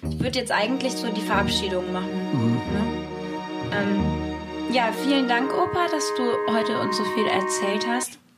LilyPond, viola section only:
\new Staff \with { instrumentName = "Viola section" } { \time 6/8 \key ees \dorian \tempo 4. = 45 r8 <ges ees'>4. <ges ees'>4~ | <ges ees'>8 <ges ees'>4. <ges ees'>4 | r2. | }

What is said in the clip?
Ich würde jetzt eigentlich so die Verabschiedung machen. Mhm. Ne? Ähm, ja, vielen Dank, Opa, dass du heute uns so viel erzählt hast.